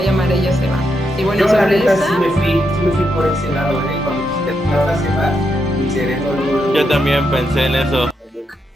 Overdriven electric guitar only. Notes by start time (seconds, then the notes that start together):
0.06 C3 E3 B3 D4
0.92 B3 D4
0.96 E3
1.20 C3 E3 B3
1.25 D4
1.77 C3 E3
1.82 D4
2.35 G2 D3 F3 C4 D4
3.21 C4 D4
3.25 F3
3.49 D3 F3 C4
3.54 D4
4.07 D3 F3
4.11 C4 D4
4.63 G2 D3
4.67 F3 C4 D4
5.77 D3 F3 C4
5.82 D4
6.34 D3 F3 C4
6.39 D4
6.91 D3 F3
6.97 C4
8.07 D3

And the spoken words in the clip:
a llamar Ella se va. Y bueno, Yo, sobre la sí me fui, sí me fui por ese lado, ¿eh? Cuando dijiste ahora se va, mi cerebro luego, luego... Yo también pensé en eso.